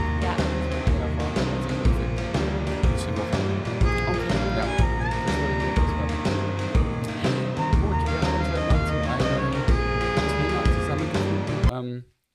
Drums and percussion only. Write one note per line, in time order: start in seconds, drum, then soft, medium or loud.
0.21 snare soft
0.21 ride medium
0.38 snare loud
0.38 ride loud
0.71 snare soft
0.71 ride medium
0.87 kick loud
0.87 ride medium
1.20 snare soft
1.20 ride medium
1.36 snare loud
1.36 ride medium
1.69 snare soft
1.69 ride medium
1.85 kick loud
1.85 ride medium
2.18 snare soft
2.18 ride medium
2.34 snare loud
2.34 ride medium
2.67 snare soft
2.67 ride medium
2.83 kick loud
2.83 ride medium
3.16 snare soft
3.16 ride medium
3.32 snare loud
3.32 ride medium
3.65 snare soft
3.65 ride medium
3.81 kick loud
3.81 ride medium
4.14 snare soft
4.14 ride medium
4.29 snare loud
4.29 ride medium
4.62 snare soft
4.62 ride medium
4.78 kick loud
4.78 ride medium
5.11 snare soft
5.11 ride medium
5.27 snare loud
5.27 ride loud
5.60 snare soft
5.60 ride medium
5.76 kick loud
5.76 ride medium
6.09 snare soft
6.09 ride medium
6.25 snare loud
6.25 ride medium
6.59 snare soft
6.59 ride medium
6.75 kick loud
6.75 ride medium
7.08 snare soft
7.08 ride medium
7.24 snare loud
7.24 ride medium
7.57 snare soft
7.57 ride medium
7.73 kick loud
7.73 ride medium
8.06 snare soft
8.06 ride medium
8.22 snare loud
8.22 ride medium
8.55 snare soft
8.55 ride medium
8.70 kick loud
8.70 ride medium
9.03 snare soft
9.03 ride medium
9.19 snare loud
9.19 ride medium
9.52 snare soft
9.52 ride medium
9.68 kick loud
9.68 snare soft
9.68 ride medium
10.01 snare soft
10.01 ride medium
10.17 snare loud
10.17 ride loud
10.49 snare soft
10.49 ride medium
10.65 kick loud
10.65 ride loud
10.98 snare soft
10.98 ride medium
11.14 snare loud
11.14 ride medium
11.47 snare soft
11.47 ride medium
11.63 kick loud
11.63 ride medium